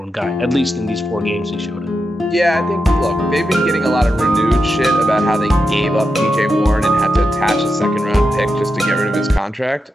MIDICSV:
0, 0, Header, 1, 5, 480
1, 0, Start_track
1, 0, Key_signature, -4, "minor"
1, 0, Tempo, 660793
1, 153, Time_signature, 4, 2, 24, 8
1, 6812, End_track
2, 0, Start_track
2, 0, Title_t, "Celesta"
2, 0, Program_c, 0, 8
2, 1853, Note_on_c, 0, 84, 71
2, 2087, Note_off_c, 0, 84, 0
2, 2096, Note_on_c, 0, 84, 89
2, 2575, Note_on_c, 0, 89, 104
2, 2580, Note_off_c, 0, 84, 0
2, 3054, Note_on_c, 0, 87, 94
2, 3059, Note_off_c, 0, 89, 0
2, 3521, Note_off_c, 0, 87, 0
2, 3530, Note_on_c, 0, 87, 100
2, 4006, Note_on_c, 0, 84, 89
2, 4017, Note_off_c, 0, 87, 0
2, 4489, Note_on_c, 0, 85, 86
2, 4495, Note_off_c, 0, 84, 0
2, 4966, Note_on_c, 0, 87, 89
2, 4976, Note_off_c, 0, 85, 0
2, 5686, Note_on_c, 0, 84, 80
2, 5701, Note_off_c, 0, 87, 0
2, 5921, Note_off_c, 0, 84, 0
2, 5930, Note_on_c, 0, 84, 87
2, 6408, Note_on_c, 0, 89, 98
2, 6416, Note_off_c, 0, 84, 0
2, 6812, Note_off_c, 0, 89, 0
2, 6812, End_track
3, 0, Start_track
3, 0, Title_t, "Nylon-string guitar"
3, 0, Program_c, 1, 24
3, 155, Note_on_c, 1, 41, 64
3, 160, Note_on_c, 1, 65, 49
3, 395, Note_on_c, 1, 60, 46
3, 632, Note_off_c, 1, 65, 0
3, 634, Note_on_c, 1, 65, 55
3, 877, Note_on_c, 1, 56, 48
3, 1110, Note_off_c, 1, 60, 0
3, 1113, Note_on_c, 1, 60, 48
3, 1353, Note_off_c, 1, 56, 0
3, 1356, Note_on_c, 1, 56, 50
3, 1594, Note_off_c, 1, 65, 0
3, 1597, Note_on_c, 1, 65, 55
3, 1828, Note_off_c, 1, 41, 0
3, 1837, Note_on_c, 1, 41, 65
3, 2068, Note_off_c, 1, 41, 0
3, 2077, Note_off_c, 1, 65, 0
3, 2077, Note_on_c, 1, 41, 82
3, 2080, Note_on_c, 1, 65, 67
3, 2311, Note_off_c, 1, 60, 0
3, 2314, Note_on_c, 1, 60, 61
3, 2555, Note_off_c, 1, 56, 0
3, 2558, Note_on_c, 1, 56, 60
3, 2791, Note_off_c, 1, 60, 0
3, 2800, Note_on_c, 1, 60, 57
3, 3038, Note_on_c, 1, 51, 70
3, 3276, Note_off_c, 1, 65, 0
3, 3279, Note_on_c, 1, 65, 66
3, 3509, Note_off_c, 1, 60, 0
3, 3518, Note_on_c, 1, 60, 60
3, 3758, Note_off_c, 1, 56, 0
3, 3760, Note_on_c, 1, 56, 62
3, 3996, Note_off_c, 1, 41, 0
3, 3998, Note_on_c, 1, 49, 83
3, 4000, Note_off_c, 1, 65, 0
3, 4003, Note_on_c, 1, 65, 69
3, 4045, Note_off_c, 1, 60, 0
3, 4240, Note_on_c, 1, 63, 60
3, 4479, Note_off_c, 1, 56, 0
3, 4482, Note_on_c, 1, 56, 61
3, 4716, Note_off_c, 1, 63, 0
3, 4719, Note_on_c, 1, 63, 60
3, 4954, Note_off_c, 1, 51, 0
3, 4957, Note_on_c, 1, 53, 66
3, 5188, Note_off_c, 1, 65, 0
3, 5197, Note_on_c, 1, 65, 69
3, 5431, Note_off_c, 1, 63, 0
3, 5434, Note_on_c, 1, 63, 62
3, 5668, Note_off_c, 1, 56, 0
3, 5671, Note_on_c, 1, 56, 60
3, 5911, Note_off_c, 1, 49, 0
3, 5914, Note_off_c, 1, 65, 0
3, 5914, Note_on_c, 1, 48, 81
3, 5917, Note_on_c, 1, 68, 66
3, 5963, Note_off_c, 1, 53, 0
3, 6151, Note_off_c, 1, 63, 0
3, 6154, Note_on_c, 1, 60, 64
3, 6397, Note_off_c, 1, 56, 0
3, 6400, Note_on_c, 1, 56, 63
3, 6632, Note_off_c, 1, 60, 0
3, 6641, Note_on_c, 1, 60, 59
3, 6812, Note_off_c, 1, 48, 0
3, 6812, Note_off_c, 1, 56, 0
3, 6812, Note_off_c, 1, 60, 0
3, 6812, Note_off_c, 1, 68, 0
3, 6812, End_track
4, 0, Start_track
4, 0, Title_t, "Five-string banjo"
4, 0, Program_c, 2, 105
4, 2079, Note_on_c, 2, 51, 78
4, 2319, Note_on_c, 2, 56, 58
4, 2557, Note_on_c, 2, 60, 59
4, 2797, Note_on_c, 2, 63, 62
4, 3034, Note_off_c, 2, 60, 0
4, 3042, Note_on_c, 2, 60, 58
4, 3273, Note_off_c, 2, 56, 0
4, 3276, Note_on_c, 2, 56, 57
4, 3508, Note_off_c, 2, 60, 0
4, 3517, Note_on_c, 2, 60, 56
4, 3755, Note_off_c, 2, 56, 0
4, 3758, Note_on_c, 2, 56, 59
4, 3993, Note_off_c, 2, 51, 0
4, 3996, Note_on_c, 2, 53, 79
4, 4044, Note_off_c, 2, 60, 0
4, 4044, Note_off_c, 2, 63, 0
4, 4236, Note_off_c, 2, 56, 0
4, 4238, Note_on_c, 2, 56, 60
4, 4475, Note_on_c, 2, 61, 59
4, 4719, Note_on_c, 2, 63, 66
4, 4949, Note_off_c, 2, 61, 0
4, 4958, Note_on_c, 2, 61, 61
4, 5193, Note_off_c, 2, 56, 0
4, 5196, Note_on_c, 2, 56, 58
4, 5432, Note_off_c, 2, 61, 0
4, 5440, Note_on_c, 2, 61, 58
4, 5677, Note_off_c, 2, 56, 0
4, 5680, Note_on_c, 2, 56, 54
4, 5912, Note_off_c, 2, 53, 0
4, 5915, Note_on_c, 2, 51, 83
4, 5964, Note_off_c, 2, 63, 0
4, 5965, Note_off_c, 2, 61, 0
4, 6155, Note_off_c, 2, 56, 0
4, 6158, Note_on_c, 2, 56, 56
4, 6397, Note_on_c, 2, 60, 63
4, 6635, Note_on_c, 2, 63, 66
4, 6812, Note_off_c, 2, 51, 0
4, 6812, Note_off_c, 2, 56, 0
4, 6812, Note_off_c, 2, 60, 0
4, 6812, Note_off_c, 2, 63, 0
4, 6812, End_track
5, 0, Start_track
5, 0, Title_t, "Drums"
5, 2076, Note_on_c, 9, 82, 60
5, 2077, Note_on_c, 9, 36, 100
5, 2149, Note_off_c, 9, 82, 0
5, 2150, Note_off_c, 9, 36, 0
5, 2197, Note_on_c, 9, 82, 50
5, 2270, Note_off_c, 9, 82, 0
5, 2442, Note_on_c, 9, 82, 46
5, 2515, Note_off_c, 9, 82, 0
5, 2554, Note_on_c, 9, 37, 109
5, 2555, Note_on_c, 9, 82, 79
5, 2626, Note_off_c, 9, 37, 0
5, 2628, Note_off_c, 9, 82, 0
5, 2679, Note_on_c, 9, 82, 54
5, 2752, Note_off_c, 9, 82, 0
5, 2800, Note_on_c, 9, 82, 50
5, 2872, Note_off_c, 9, 82, 0
5, 2918, Note_on_c, 9, 36, 91
5, 2919, Note_on_c, 9, 82, 49
5, 2990, Note_off_c, 9, 36, 0
5, 2992, Note_off_c, 9, 82, 0
5, 3039, Note_on_c, 9, 82, 75
5, 3112, Note_off_c, 9, 82, 0
5, 3158, Note_on_c, 9, 82, 50
5, 3231, Note_off_c, 9, 82, 0
5, 3280, Note_on_c, 9, 36, 88
5, 3285, Note_on_c, 9, 82, 50
5, 3352, Note_off_c, 9, 36, 0
5, 3358, Note_off_c, 9, 82, 0
5, 3403, Note_on_c, 9, 82, 53
5, 3476, Note_off_c, 9, 82, 0
5, 3514, Note_on_c, 9, 82, 67
5, 3520, Note_on_c, 9, 37, 107
5, 3587, Note_off_c, 9, 82, 0
5, 3593, Note_off_c, 9, 37, 0
5, 3641, Note_on_c, 9, 82, 50
5, 3714, Note_off_c, 9, 82, 0
5, 3759, Note_on_c, 9, 37, 34
5, 3832, Note_off_c, 9, 37, 0
5, 3879, Note_on_c, 9, 82, 46
5, 3951, Note_off_c, 9, 82, 0
5, 3998, Note_on_c, 9, 36, 101
5, 3999, Note_on_c, 9, 82, 57
5, 4070, Note_off_c, 9, 36, 0
5, 4072, Note_off_c, 9, 82, 0
5, 4119, Note_on_c, 9, 82, 55
5, 4192, Note_off_c, 9, 82, 0
5, 4358, Note_on_c, 9, 82, 48
5, 4431, Note_off_c, 9, 82, 0
5, 4472, Note_on_c, 9, 37, 112
5, 4473, Note_on_c, 9, 82, 78
5, 4544, Note_off_c, 9, 37, 0
5, 4546, Note_off_c, 9, 82, 0
5, 4596, Note_on_c, 9, 82, 53
5, 4669, Note_off_c, 9, 82, 0
5, 4715, Note_on_c, 9, 82, 52
5, 4788, Note_off_c, 9, 82, 0
5, 4835, Note_on_c, 9, 36, 88
5, 4836, Note_on_c, 9, 82, 47
5, 4908, Note_off_c, 9, 36, 0
5, 4908, Note_off_c, 9, 82, 0
5, 4956, Note_on_c, 9, 82, 79
5, 5029, Note_off_c, 9, 82, 0
5, 5075, Note_on_c, 9, 82, 54
5, 5147, Note_off_c, 9, 82, 0
5, 5197, Note_on_c, 9, 36, 90
5, 5270, Note_off_c, 9, 36, 0
5, 5318, Note_on_c, 9, 82, 52
5, 5391, Note_off_c, 9, 82, 0
5, 5432, Note_on_c, 9, 82, 71
5, 5438, Note_on_c, 9, 37, 110
5, 5505, Note_off_c, 9, 82, 0
5, 5511, Note_off_c, 9, 37, 0
5, 5559, Note_on_c, 9, 82, 55
5, 5631, Note_off_c, 9, 82, 0
5, 5798, Note_on_c, 9, 82, 48
5, 5870, Note_off_c, 9, 82, 0
5, 5916, Note_on_c, 9, 36, 107
5, 5917, Note_on_c, 9, 82, 59
5, 5988, Note_off_c, 9, 36, 0
5, 5990, Note_off_c, 9, 82, 0
5, 6040, Note_on_c, 9, 82, 52
5, 6113, Note_off_c, 9, 82, 0
5, 6158, Note_on_c, 9, 82, 50
5, 6231, Note_off_c, 9, 82, 0
5, 6278, Note_on_c, 9, 82, 48
5, 6351, Note_off_c, 9, 82, 0
5, 6393, Note_on_c, 9, 37, 108
5, 6394, Note_on_c, 9, 82, 80
5, 6465, Note_off_c, 9, 37, 0
5, 6467, Note_off_c, 9, 82, 0
5, 6517, Note_on_c, 9, 82, 53
5, 6589, Note_off_c, 9, 82, 0
5, 6637, Note_on_c, 9, 82, 50
5, 6710, Note_off_c, 9, 82, 0
5, 6756, Note_on_c, 9, 36, 89
5, 6758, Note_on_c, 9, 82, 51
5, 6812, Note_off_c, 9, 36, 0
5, 6812, Note_off_c, 9, 82, 0
5, 6812, End_track
0, 0, End_of_file